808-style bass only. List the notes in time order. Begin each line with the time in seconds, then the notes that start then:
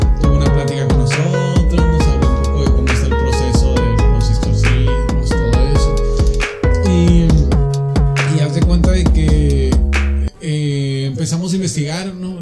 0.02 E1
0.24 C#2
0.46 C#3
0.90 C#3
1.56 B1
1.78 C#2
2.00 C#2
2.22 C#2
2.66 C#2
3.55 C#2
3.77 G#1
3.99 G1
4.43 G#1
5.09 G#1
5.31 G#1
5.53 E1
5.75 E1
6.19 E1
6.63 E2
7.08 E1
7.30 C#2
7.52 C#3
7.96 C#3
8.62 B1
8.84 C#2
9.06 C#2
9.28 C#2
9.72 C#2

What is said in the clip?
tuvo una plática con nosotros, nos habló un poco de cómo está el proceso de los exorcismos, todo eso. Y, y haz de cuenta de que eh, empezamos a investigar, ¿no?